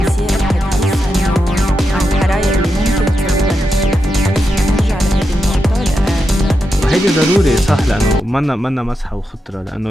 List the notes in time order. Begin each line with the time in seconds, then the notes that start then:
Already playing: D4 G4 G5
0.07 G3, kick, closed hi-hat
0.18 G1, closed hi-hat
0.29 G1 G3, open hi-hat
0.39 G1 G3, closed hi-hat
0.50 G3 D4, kick, closed hi-hat
0.61 G1, closed hi-hat
0.72 G1 F3, open hi-hat
0.82 G2 G3, closed hi-hat
0.93 kick, snare, closed hi-hat
1.04 G1 F3, closed hi-hat
1.14 G1 G3 C4, open hi-hat
1.25 G1 C4, closed hi-hat
1.36 F3, kick, closed hi-hat
1.47 G1 G3, closed hi-hat
1.57 G1, open hi-hat
1.68 G1 F3, closed hi-hat
1.79 G3, kick, snare, closed hi-hat
1.89 G1, closed hi-hat
2.00 G1 F3, open hi-hat
2.11 G1 G3, closed hi-hat
2.22 kick, closed hi-hat
2.32 G1 F3, closed hi-hat
2.43 G1 G3, open hi-hat
2.54 G1, closed hi-hat
2.64 F3, kick, snare, closed hi-hat
2.75 F1 G3, snare, closed hi-hat
2.86 F1, open hi-hat
2.97 F1 F3, closed hi-hat
3.07 G3, kick, closed hi-hat
3.18 G1, closed hi-hat
3.29 G1 F3, open hi-hat
3.39 G1 G3, closed hi-hat
3.50 kick, snare, closed hi-hat
3.61 F1 F3, closed hi-hat
3.72 F1 G3, open hi-hat
3.82 F1, closed hi-hat
3.93 F3, kick, closed hi-hat
4.04 G1 G3, closed hi-hat
4.14 G1, open hi-hat
4.25 G2 F3, closed hi-hat
4.36 G3, kick, snare, closed hi-hat
4.47 G1, closed hi-hat
4.57 G1 F3, open hi-hat
4.68 G1 G3, closed hi-hat
4.79 kick, closed hi-hat
4.89 G1 F3, closed hi-hat
5.00 G1 G3, open hi-hat
5.11 G1, closed hi-hat
5.22 F3, kick, snare, closed hi-hat
5.32 G1 G3, closed hi-hat
5.43 G1, open hi-hat
5.54 G1 F3, closed hi-hat
5.64 G3, kick, closed hi-hat
5.75 G1, closed hi-hat
5.86 G1 F3, open hi-hat
5.97 G1 G3, closed hi-hat
6.07 kick, snare, closed hi-hat
6.18 F1 F3, snare, closed hi-hat
6.29 F1 G3, open hi-hat
6.39 F1, closed hi-hat
6.50 F3, kick, closed hi-hat, reverse cymbal
6.61 G1 G3, closed hi-hat
6.72 G1, open hi-hat
6.82 G1 G4, closed hi-hat
6.93 snare
7.07 snare
7.22 snare
7.36 G3 G4, kick, closed hi-hat, crash
7.47 G1, closed hi-hat
7.57 G1 F3, cross-stick, open hi-hat
7.63 closed hi-hat
7.68 G2 G3, closed hi-hat
7.79 kick, cross-stick, snare, closed hi-hat
7.89 G1 F3, closed hi-hat
8.00 G1 G3 C4 G4, open hi-hat
8.11 G1 C4, cross-stick, closed hi-hat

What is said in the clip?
بسياق الحديث إنه عن الحرايق اللي ممكن تسببها النشافة. please فينا نرجع لهيدي النقطة لأن وهيدي ضروري صح لأنه منا منا مزحة وخطرة لأنه